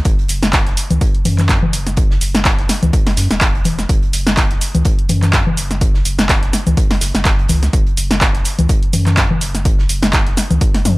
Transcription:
0.05 sub bass F#1, kick, closed hi-hat, shaker
0.19 closed hi-hat
0.28 sub bass F#1, closed hi-hat, open hi-hat, shaker
0.43 snare, closed hi-hat, shaker
0.53 kick, snare, clap, closed hi-hat, shaker
0.67 sub bass E1, snare, closed hi-hat
0.77 closed hi-hat, open hi-hat, shaker
0.91 sub bass C#2, closed hi-hat, low conga, shaker
1.01 kick, closed hi-hat, shaker
1.15 closed hi-hat
1.25 sub bass F#2, closed hi-hat, open hi-hat, low conga, shaker
1.38 snare, clap, closed hi-hat, low conga, shaker
1.49 kick, snare, clap, closed hi-hat, shaker
1.63 sub bass F#1, low conga
1.73 closed hi-hat, open hi-hat, shaker
1.87 snare, closed hi-hat, shaker
1.97 kick, closed hi-hat, shaker
2.11 snare
2.21 sub bass F#1, closed hi-hat, open hi-hat, shaker
2.35 snare, closed hi-hat, shaker
2.45 kick, snare, clap, closed hi-hat, shaker
2.59 sub bass E1, snare, closed hi-hat
2.69 snare, closed hi-hat, open hi-hat, shaker
2.83 sub bass C#2, closed hi-hat, low conga, shaker
2.93 kick, closed hi-hat, shaker
3.07 snare, open hi-hat
3.17 sub bass F#2, snare, closed hi-hat, open hi-hat, shaker
3.31 sub bass E1, snare, closed hi-hat, shaker
3.41 kick, snare, clap, closed hi-hat, shaker
3.55 closed hi-hat
3.64 closed hi-hat, open hi-hat, low conga, shaker
3.78 snare, closed hi-hat, shaker
3.89 sub bass F#1, kick, closed hi-hat, shaker
4.03 closed hi-hat
4.13 sub bass F#1, closed hi-hat, open hi-hat, shaker
4.27 snare, closed hi-hat, shaker
4.37 kick, snare, clap, closed hi-hat, shaker
4.51 sub bass E1, snare, closed hi-hat
4.61 closed hi-hat, open hi-hat, shaker
4.75 sub bass C#2, closed hi-hat, low conga, shaker
4.85 kick, closed hi-hat, shaker
4.99 closed hi-hat
5.09 sub bass F#2, closed hi-hat, open hi-hat, low conga, shaker
5.22 snare, clap, closed hi-hat, low conga, shaker
5.33 kick, snare, clap, closed hi-hat, shaker
5.47 sub bass F#1, low conga
5.57 closed hi-hat, open hi-hat, shaker
5.71 snare, closed hi-hat, shaker
5.81 kick, closed hi-hat, shaker
5.94 snare
6.05 sub bass F#1, closed hi-hat, open hi-hat, shaker
6.18 snare, closed hi-hat, shaker
6.29 kick, snare, clap, closed hi-hat, shaker
6.42 sub bass E1, snare, closed hi-hat
6.53 snare, closed hi-hat, open hi-hat, shaker
6.67 sub bass C#2, closed hi-hat, low conga, shaker
6.77 kick, closed hi-hat, shaker
6.91 snare, open hi-hat
7.01 sub bass F#1, snare, closed hi-hat, open hi-hat, shaker
7.14 sub bass F#1, snare, closed hi-hat, shaker
7.25 kick, snare, clap, closed hi-hat, shaker
7.39 closed hi-hat
7.49 sub bass C#2, closed hi-hat, open hi-hat, low conga, shaker
7.63 snare, closed hi-hat, shaker
7.73 sub bass F#1, kick, closed hi-hat, shaker
7.87 closed hi-hat
7.97 sub bass F#1, closed hi-hat, open hi-hat, shaker
8.11 snare, closed hi-hat, shaker
8.21 kick, snare, clap, closed hi-hat, shaker
8.34 sub bass E1, snare, closed hi-hat
8.45 closed hi-hat, open hi-hat, shaker
8.59 sub bass C#2, closed hi-hat, low conga, shaker
8.69 kick, closed hi-hat, shaker
8.83 closed hi-hat
8.93 sub bass F#2, closed hi-hat, open hi-hat, low conga, shaker
9.06 snare, clap, closed hi-hat, low conga, shaker
9.17 kick, snare, clap, closed hi-hat, shaker
9.31 sub bass F#1, low conga
9.41 closed hi-hat, open hi-hat, shaker
9.55 snare, closed hi-hat, shaker
9.65 kick, closed hi-hat, shaker
9.79 snare
9.89 sub bass F#1, closed hi-hat, open hi-hat, shaker
10.02 snare, closed hi-hat, shaker
10.13 kick, snare, clap, closed hi-hat, shaker
10.27 sub bass E1, snare, closed hi-hat
10.37 snare, closed hi-hat, open hi-hat, shaker
10.51 sub bass C#2, closed hi-hat, low conga, shaker
10.61 kick, closed hi-hat, shaker
10.74 snare, open hi-hat
10.85 sub bass F#2, open hi-hat, high tom, shaker

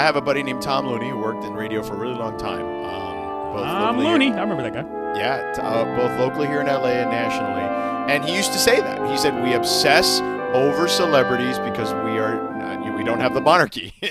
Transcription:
Already playing: bass trombone A1, trombone A3, french horn E4, trumpet C5 E5
0.18 bass trombone B1, trombone G#3, french horn D4, trumpet D5 B5
1.54 bass trombone C2, trombone A3, trumpet E5 A5
2.21 bass trombone D2, trombone A3, french horn F4, trumpet D5 A5
2.89 french horn G4
3.56 trombone A3, french horn F4, trumpet D5 A5
4.22 trombone B3, french horn E4, trumpet E5 G#5
4.90 trombone B3, french horn G#4, trumpet E5 G#5
5.57 bass trombone C2, trombone C4, french horn A4, trumpet E5 A5
5.91 trumpet G5
6.24 bass trombone A1, trombone C4, trumpet C5 F5, french horn C5
7.60 french horn D5
8.28 bass trombone G#1, trombone C4, trumpet C5 F#5, french horn C5
8.97 trombone C4, french horn G#4, trumpet C5 F#5
9.31 french horn F4
9.66 trombone C4, french horn F#4, trumpet C5 F#5
10.37 bass trombone G1, trombone G3, french horn B4, trumpet D5 G5
11.42 french horn A4
11.77 bass trombone A1, trombone C4, french horn A4, trumpet C5 E5
12.49 bass trombone G1, trombone C4, french horn E4, trumpet C5 G5

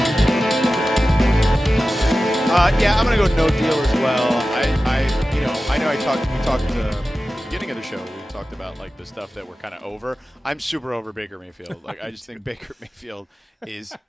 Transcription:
Already playing: string section E4 A4 C5 A5
0.05 ride, tambourine
0.18 detuned saw bass A1, horn section A3 C4 E4, tambourine
0.28 overdriven electric guitar G3, snare, ride, tambourine
0.41 overdriven electric guitar A3, ride
0.51 overdriven electric guitar C4, ride, tambourine
0.63 snare, tambourine
0.73 ride, tambourine
0.87 ride
0.96 detuned saw bass A1, overdriven electric guitar C4, ride, tambourine
1.09 kick, tambourine
1.19 overdriven electric guitar G3, snare, ride, tambourine
1.33 overdriven electric guitar A3, ride
1.42 detuned saw bass E1, horn section A3 C4 E4, ride, tambourine
1.55 overdriven electric guitar D4, kick, tambourine
1.65 detuned saw bass A1, overdriven electric guitar A3, kick, ride, tambourine
1.78 overdriven electric guitar E4, snare
1.88 open hi-hat, tambourine
2.01 detuned saw bass A1, horn section A3 C4 E4, tambourine
2.11 overdriven electric guitar G3, snare, ride, tambourine
2.24 overdriven electric guitar A3
2.34 overdriven electric guitar C4, ride, tambourine
2.47 snare, tambourine
2.57 detuned saw bass E1, kick, ride, tambourine
2.69 horn section A3 C4 E4
2.80 overdriven electric guitar C4, snare, ride, tambourine
2.93 tambourine
3.03 overdriven electric guitar G3, snare, ride, tambourine
3.16 overdriven electric guitar A3, kick
3.25 kick, ride, tambourine
3.38 overdriven electric guitar D4, tambourine
3.48 overdriven electric guitar A3, kick, ride, tambourine
3.61 overdriven electric guitar E4, snare
3.71 ride, tambourine
3.84 detuned saw bass A1, horn section A3 C4 E4, tambourine
3.94 overdriven electric guitar G3, snare, ride, tambourine
4.08 overdriven electric guitar A3, ride
4.17 overdriven electric guitar C4, ride, tambourine
4.30 snare, tambourine
4.40 ride, tambourine
4.53 ride
4.63 detuned saw bass A1, overdriven electric guitar C4, ride, tambourine
4.76 kick, tambourine
4.86 overdriven electric guitar G3, snare, ride, tambourine
4.99 overdriven electric guitar A3, ride
5.08 detuned saw bass E1, horn section A3 C4 E4, ride, tambourine
5.22 overdriven electric guitar D4, kick, tambourine
5.32 detuned saw bass A1, overdriven electric guitar A3, string section C6, kick, ride, tambourine
5.45 overdriven electric guitar E4, snare
5.54 open hi-hat, tambourine
5.67 detuned saw bass A1, horn section A3 C4 E4, tambourine
5.77 overdriven electric guitar G3, snare, ride, tambourine
5.91 overdriven electric guitar A3
6.00 overdriven electric guitar C4, ride, tambourine
6.13 snare, tambourine
6.23 detuned saw bass E1, kick, ride, tambourine
6.36 horn section A3 C4 E4
6.46 overdriven electric guitar C4, snare, ride, tambourine
6.59 tambourine
6.69 overdriven electric guitar G3, snare, ride, tambourine
6.82 overdriven electric guitar A3, kick
6.92 kick, ride, tambourine
7.05 overdriven electric guitar D4, tambourine
7.15 overdriven electric guitar A3, kick, ride, tambourine
7.28 overdriven electric guitar E4, snare
7.37 ride, tambourine
7.50 detuned saw bass A1, horn section A3 C4 E4, tambourine
7.60 overdriven electric guitar G3, snare, ride, tambourine
7.73 overdriven electric guitar A3, ride
7.84 overdriven electric guitar C4, ride, tambourine
7.96 snare, tambourine
8.07 ride, tambourine
8.19 ride
8.29 detuned saw bass A1, overdriven electric guitar C4, ride, tambourine
8.42 kick, tambourine
8.52 overdriven electric guitar G3, snare, ride, tambourine
8.65 overdriven electric guitar A3, ride
8.75 detuned saw bass E1, horn section A3 C4 E4, ride, tambourine
8.88 overdriven electric guitar D4, kick, tambourine
8.98 detuned saw bass A1, overdriven electric guitar A3, kick, ride, tambourine
9.11 overdriven electric guitar E4, snare
9.20 open hi-hat, tambourine
9.34 detuned saw bass A1, horn section A3 C4 E4, tambourine
9.44 overdriven electric guitar G3, snare, ride, tambourine
9.57 overdriven electric guitar A3
9.67 overdriven electric guitar C4, ride, tambourine
9.80 snare, ride, tambourine
9.90 detuned saw bass E1, snare, ride, tambourine
10.02 horn section A3 C4 E4
10.13 overdriven electric guitar C4, snare, ride, tambourine
10.25 tambourine
10.35 overdriven electric guitar G3, snare, ride
10.48 overdriven electric guitar A3, kick
10.58 kick, ride, tambourine
10.71 overdriven electric guitar D4, tambourine
10.81 overdriven electric guitar A3, kick, ride, tambourine
10.94 overdriven electric guitar E4, snare
11.04 ride, tambourine
11.17 detuned saw bass A1, horn section A3 C4 E4, tambourine
11.27 overdriven electric guitar G3, snare, ride, tambourine
11.41 overdriven electric guitar A3, ride
11.50 overdriven electric guitar C4, snare, ride, tambourine
11.63 tambourine
11.72 snare, ride, tambourine
11.96 detuned saw bass A1, overdriven electric guitar C4, snare, ride, tambourine
12.09 kick, tambourine
12.19 detuned saw bass A1, overdriven electric guitar G3, snare, ride, tambourine
12.32 overdriven electric guitar A3, ride
12.41 horn section A3 C4 E4, ride, tambourine
12.54 detuned saw bass E1, overdriven electric guitar D4, kick, tambourine

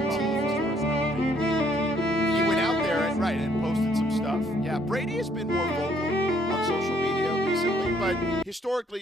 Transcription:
Already playing: grand piano D2 A2 G3 A3 C#4
0.00 cello D4
0.18 grand piano A3, cello C#4
0.38 grand piano C#4, cello D4
0.59 grand piano A3, cello E4
0.78 grand piano D2, cello D4
1.00 grand piano A2
1.17 grand piano F3, cello C4
1.38 grand piano A3, cello E4
1.58 grand piano D4, cello D4
1.78 grand piano A3
1.98 grand piano F3, cello E4
2.18 grand piano A2
2.38 grand piano F3
2.58 grand piano A3
2.77 grand piano D4, cello D4
2.96 grand piano A3
3.15 grand piano F2, cello A3
3.35 grand piano D3
3.55 grand piano F3
3.76 grand piano A3
3.95 grand piano D4
4.14 grand piano A3
4.33 grand piano F3
4.52 grand piano D3
4.72 grand piano F3
4.91 grand piano A3
5.10 grand piano D4
5.29 grand piano A3
5.49 grand piano F2, cello F4
5.70 grand piano C3, cello D4
5.89 grand piano F3, cello D#4
6.08 grand piano A3, cello G4
6.28 grand piano D#4, cello F4
6.47 grand piano A3, cello A4
6.68 grand piano F3, cello G4
6.88 grand piano C3
7.07 grand piano F3
7.27 grand piano A3
7.46 grand piano D#4, cello F4
7.64 grand piano A3, cello G4
7.84 grand piano A#1, cello F4
8.04 grand piano F2
8.22 grand piano F3, cello E4

